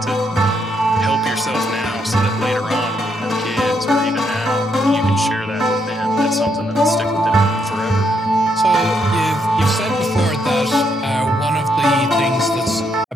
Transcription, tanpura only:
0.00 2.05 A2 medium
0.00 0.31 E3 medium
0.00 0.89 A3 medium
0.31 2.63 E3 medium
0.89 1.47 A3 medium
1.47 3.19 A3 soft
2.05 4.33 A2 medium
2.63 4.90 E3 medium
3.19 3.76 A3 medium
3.76 5.46 A3 medium
4.33 6.59 A2 medium
4.91 7.15 E3 medium
5.46 6.02 A3 medium
6.02 7.72 A3 medium
6.60 8.82 A2 medium
7.15 9.37 E3 medium
7.72 8.25 A3 medium
8.25 9.94 A3 medium
8.82 11.05 A2 medium
9.37 11.58 E3 medium
9.94 10.49 A3 medium
10.49 12.13 A3 medium
11.05 13.04 A2 medium
11.59 13.04 E3 medium
12.13 12.67 A3 medium
12.67 13.04 A3 medium

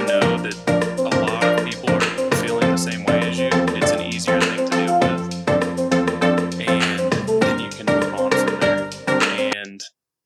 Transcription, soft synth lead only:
0.08 0.18 D5 medium
0.22 0.33 A#4 loud
0.68 0.78 D5 medium
0.97 1.08 C5 medium
1.12 1.23 C5 medium
1.42 1.53 D5 medium
1.87 1.98 C5 medium
2.17 2.28 C5 medium
2.48 2.58 A#4 medium
2.62 2.73 C5 loud
3.07 3.18 D5 medium
3.37 3.48 C5 medium
3.52 3.63 C5 medium
3.82 3.93 D5 medium
4.27 4.38 C5 medium
4.58 4.68 C5 medium
4.88 4.98 F5 medium
5.02 5.13 C5 loud
5.47 5.58 D5 medium
5.78 5.88 C5 medium
5.92 6.03 C5 medium
6.22 6.34 D5 medium
6.68 6.78 C5 medium
6.98 7.08 C5 medium
7.28 7.38 A4 medium
7.42 7.54 C5 loud
7.88 7.98 D5 medium
8.18 8.28 C5 medium
8.32 8.44 C5 medium
8.62 8.74 D5 medium
9.08 9.18 C5 medium
9.38 9.48 C5 medium

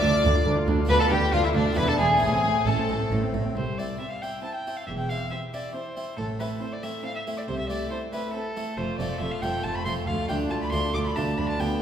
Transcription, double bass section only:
0.02 0.10 D2 medium
0.24 0.32 D2 medium
0.46 0.54 D2 medium
0.67 0.75 D2 medium
0.89 0.97 D2 medium
1.11 1.19 D2 medium
1.33 1.41 D2 medium
1.54 1.62 D2 medium
1.77 1.85 E1 medium
1.99 2.07 E1 medium
2.22 2.30 A1 medium
2.44 2.52 A1 medium
2.67 2.75 A1 medium
2.89 2.97 A1 medium
3.11 3.19 A1 medium
3.34 3.42 A1 medium
3.56 3.91 C2 soft
4.87 5.22 E1 medium
6.18 6.52 A1 soft
7.48 7.82 C2 medium
8.78 8.86 F1 soft
8.99 9.07 F1 soft
9.21 9.29 F1 soft
9.42 9.50 F1 medium
9.64 9.72 F1 medium
9.86 9.94 F1 soft
10.08 10.16 D2 medium
10.30 10.38 D2 medium
10.51 10.59 D2 medium
10.72 10.80 D2 medium
10.95 11.03 D2 medium
11.16 11.24 D2 medium
11.38 11.46 D2 medium
11.59 11.67 D2 soft

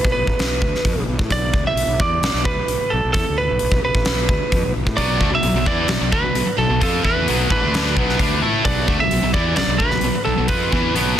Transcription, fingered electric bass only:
0.04 0.15 B1 medium
0.16 0.27 B1 medium
0.27 0.38 A1 medium
0.39 0.60 B1 medium
0.61 0.72 D2 medium
0.73 muted fingered electric bass stroke soft
0.86 0.95 F2 medium
0.96 1.06 B1 medium
1.08 1.18 B1 medium
1.19 1.29 A2 medium
1.31 1.52 B1 medium
1.54 1.64 D2 loud
1.65 1.74 B1 medium
1.75 1.86 B1 medium
1.87 1.98 B1 medium
2.00 2.20 E2 medium
2.21 2.32 B1 medium
2.34 2.44 B1 medium
2.45 2.56 D2 loud
2.57 2.67 B1 medium
2.67 2.78 B1 medium
2.80 muted fingered electric bass stroke soft
2.93 3.02 B1 medium
3.05 3.13 B1 medium
3.14 3.24 E2 medium
3.28 3.48 D2 medium
3.51 3.60 B1 medium
3.62 3.71 B1 medium
3.72 3.82 B1 medium
3.84 3.94 B1 medium
3.95 4.05 A1 medium
4.07 4.28 B1 medium
4.29 4.39 D2 medium
4.43 muted fingered electric bass stroke soft
4.53 4.63 F2 medium
4.64 4.74 B1 medium
4.76 4.86 B1 medium
4.86 4.97 A2 medium
4.99 5.19 B1 medium
5.21 5.31 D2 medium
5.32 5.42 B1 medium
5.42 5.53 B1 medium
5.54 5.65 B1 medium
5.66 5.87 E2 medium
5.88 5.99 B1 medium
6.01 6.11 B1 medium
6.12 6.23 D2 loud
6.24 6.34 B1 medium
6.34 6.45 B1 medium
6.46 muted fingered electric bass stroke soft
6.58 6.68 B1 medium
6.70 6.80 B1 medium
6.82 7.03 F2 medium
7.04 7.25 E2 medium
7.29 7.50 B1 medium
7.51 7.61 A1 medium
7.62 7.94 D2 medium
7.97 8.18 B1 medium
8.19 8.40 D2 medium
8.41 8.63 A2 medium
8.65 8.86 B1 medium
8.88 8.99 D2 loud
8.99 9.10 B1 medium
9.12 9.22 B1 medium
9.23 9.33 B1 medium
9.34 9.55 E2 medium
9.57 9.67 B1 medium
9.67 9.78 B1 medium
9.79 9.90 D2 medium
9.91 10.00 B1 medium
10.01 10.12 B1 medium
10.15 muted fingered electric bass stroke soft
10.27 10.37 B1 medium
10.38 10.48 B1 medium
10.49 10.70 F2 medium
10.72 10.94 E2 loud
10.95 11.16 B1 medium

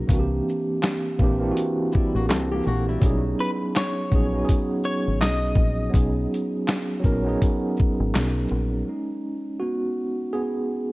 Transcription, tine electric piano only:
0.00 0.12 F#3 medium
0.00 0.09 A#3 medium
0.00 0.12 C#4 medium
0.00 0.12 D#4 medium
0.00 0.11 F#4 medium
0.00 0.11 G#4 medium
0.08 1.11 E3 medium
0.08 1.12 A#3 medium
0.08 1.12 C4 medium
0.08 1.13 D4 medium
0.13 0.19 F#4 medium
0.20 1.17 G4 medium
1.19 1.38 E3 medium
1.19 1.39 A#3 medium
1.19 1.40 C4 medium
1.23 1.41 D4 medium
1.23 1.42 G4 medium
1.39 2.72 E3 medium
1.39 2.73 A#3 medium
1.39 2.73 C4 medium
1.39 2.74 D4 medium
1.44 1.48 E4 medium
1.51 2.78 F#4 medium
3.00 4.04 F#3 medium
3.00 4.05 B3 medium
3.00 4.05 C#4 medium
3.04 4.06 D#4 medium
3.04 4.07 G#4 medium
4.10 4.31 F#3 medium
4.10 4.32 B3 medium
4.10 4.33 C#4 medium
4.10 4.33 D#4 medium
4.15 4.33 G#4 medium
4.33 5.66 F#3 medium
4.33 5.66 B3 medium
4.33 5.67 C#4 medium
4.33 5.67 D#4 medium
4.38 4.41 F#4 medium
4.45 5.71 G#4 medium
5.89 6.95 F#3 medium
5.89 6.95 B3 medium
5.89 6.96 C#4 medium
5.89 6.96 D#4 medium
5.94 6.97 G#4 medium
7.00 7.22 F#3 medium
7.00 7.23 B3 medium
7.00 7.24 C#4 medium
7.04 7.24 D#4 medium
7.04 7.25 A#4 loud
7.23 8.57 F#3 medium
7.23 8.58 B3 medium
7.23 8.58 C#4 medium
7.27 8.59 D#4 medium
7.27 8.60 G#4 medium
8.87 10.92 G#3 soft
8.87 10.92 C#4 soft
8.87 10.92 D#4 medium
9.60 10.30 B3 medium
9.60 10.29 F#4 medium
10.33 10.92 B3 medium
10.33 10.92 G#4 medium

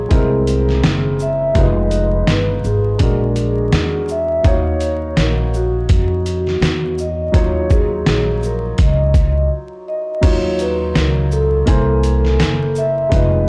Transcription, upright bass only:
0.11 0.80 C2 medium
0.84 1.52 F#1 medium
1.56 2.24 F1 loud
2.28 2.62 G1 medium
2.64 2.98 G#1 medium
3.00 3.69 A#1 loud
3.72 4.41 E2 medium
4.45 5.13 D#2 loud
5.17 5.86 A#1 medium
5.90 6.58 F2 loud
6.61 7.30 E2 medium
7.34 8.03 D#2 loud
8.07 8.75 A#1 medium
8.79 9.47 C#2 medium
10.23 10.92 D#2 medium
10.96 11.64 C#2 medium
11.68 12.36 C2 medium
12.41 13.09 F#1 medium
13.12 13.48 F1 medium

